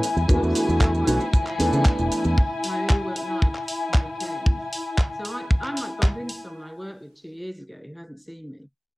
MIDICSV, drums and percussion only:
0, 0, Header, 1, 2, 480
1, 0, Start_track
1, 0, Tempo, 521739
1, 268, Time_signature, 4, 2, 24, 8
1, 8150, End_track
2, 0, Start_track
2, 0, Title_t, "Drums"
2, 29, Note_on_c, 9, 46, 105
2, 32, Note_on_c, 9, 82, 91
2, 121, Note_off_c, 9, 46, 0
2, 124, Note_off_c, 9, 82, 0
2, 155, Note_on_c, 9, 82, 41
2, 247, Note_off_c, 9, 82, 0
2, 268, Note_on_c, 9, 36, 118
2, 269, Note_on_c, 9, 82, 52
2, 360, Note_off_c, 9, 36, 0
2, 361, Note_off_c, 9, 82, 0
2, 398, Note_on_c, 9, 82, 28
2, 490, Note_off_c, 9, 82, 0
2, 509, Note_on_c, 9, 46, 103
2, 515, Note_on_c, 9, 82, 85
2, 601, Note_off_c, 9, 46, 0
2, 607, Note_off_c, 9, 82, 0
2, 638, Note_on_c, 9, 82, 35
2, 730, Note_off_c, 9, 82, 0
2, 741, Note_on_c, 9, 36, 118
2, 745, Note_on_c, 9, 39, 113
2, 751, Note_on_c, 9, 82, 49
2, 833, Note_off_c, 9, 36, 0
2, 837, Note_off_c, 9, 39, 0
2, 843, Note_off_c, 9, 82, 0
2, 871, Note_on_c, 9, 82, 23
2, 963, Note_off_c, 9, 82, 0
2, 988, Note_on_c, 9, 46, 103
2, 992, Note_on_c, 9, 82, 101
2, 1080, Note_off_c, 9, 46, 0
2, 1084, Note_off_c, 9, 82, 0
2, 1107, Note_on_c, 9, 82, 37
2, 1199, Note_off_c, 9, 82, 0
2, 1227, Note_on_c, 9, 36, 101
2, 1233, Note_on_c, 9, 82, 44
2, 1319, Note_off_c, 9, 36, 0
2, 1325, Note_off_c, 9, 82, 0
2, 1348, Note_on_c, 9, 39, 38
2, 1353, Note_on_c, 9, 82, 24
2, 1440, Note_off_c, 9, 39, 0
2, 1445, Note_off_c, 9, 82, 0
2, 1470, Note_on_c, 9, 46, 102
2, 1471, Note_on_c, 9, 82, 84
2, 1562, Note_off_c, 9, 46, 0
2, 1563, Note_off_c, 9, 82, 0
2, 1591, Note_on_c, 9, 82, 42
2, 1683, Note_off_c, 9, 82, 0
2, 1704, Note_on_c, 9, 39, 113
2, 1706, Note_on_c, 9, 36, 127
2, 1709, Note_on_c, 9, 82, 55
2, 1796, Note_off_c, 9, 39, 0
2, 1798, Note_off_c, 9, 36, 0
2, 1801, Note_off_c, 9, 82, 0
2, 1827, Note_on_c, 9, 82, 26
2, 1919, Note_off_c, 9, 82, 0
2, 1947, Note_on_c, 9, 46, 104
2, 1951, Note_on_c, 9, 82, 81
2, 2039, Note_off_c, 9, 46, 0
2, 2043, Note_off_c, 9, 82, 0
2, 2063, Note_on_c, 9, 82, 39
2, 2155, Note_off_c, 9, 82, 0
2, 2187, Note_on_c, 9, 36, 108
2, 2279, Note_off_c, 9, 36, 0
2, 2426, Note_on_c, 9, 46, 108
2, 2518, Note_off_c, 9, 46, 0
2, 2664, Note_on_c, 9, 39, 115
2, 2670, Note_on_c, 9, 36, 115
2, 2756, Note_off_c, 9, 39, 0
2, 2762, Note_off_c, 9, 36, 0
2, 2908, Note_on_c, 9, 46, 104
2, 3000, Note_off_c, 9, 46, 0
2, 3148, Note_on_c, 9, 36, 98
2, 3240, Note_off_c, 9, 36, 0
2, 3266, Note_on_c, 9, 39, 37
2, 3358, Note_off_c, 9, 39, 0
2, 3387, Note_on_c, 9, 46, 101
2, 3479, Note_off_c, 9, 46, 0
2, 3623, Note_on_c, 9, 39, 107
2, 3629, Note_on_c, 9, 36, 111
2, 3715, Note_off_c, 9, 39, 0
2, 3721, Note_off_c, 9, 36, 0
2, 3868, Note_on_c, 9, 46, 103
2, 3960, Note_off_c, 9, 46, 0
2, 4106, Note_on_c, 9, 36, 108
2, 4198, Note_off_c, 9, 36, 0
2, 4349, Note_on_c, 9, 46, 103
2, 4441, Note_off_c, 9, 46, 0
2, 4582, Note_on_c, 9, 36, 104
2, 4584, Note_on_c, 9, 39, 103
2, 4674, Note_off_c, 9, 36, 0
2, 4676, Note_off_c, 9, 39, 0
2, 4829, Note_on_c, 9, 46, 101
2, 4921, Note_off_c, 9, 46, 0
2, 5066, Note_on_c, 9, 36, 102
2, 5158, Note_off_c, 9, 36, 0
2, 5188, Note_on_c, 9, 39, 36
2, 5280, Note_off_c, 9, 39, 0
2, 5308, Note_on_c, 9, 46, 95
2, 5400, Note_off_c, 9, 46, 0
2, 5545, Note_on_c, 9, 39, 101
2, 5547, Note_on_c, 9, 36, 116
2, 5637, Note_off_c, 9, 39, 0
2, 5639, Note_off_c, 9, 36, 0
2, 5788, Note_on_c, 9, 46, 99
2, 5880, Note_off_c, 9, 46, 0
2, 8150, End_track
0, 0, End_of_file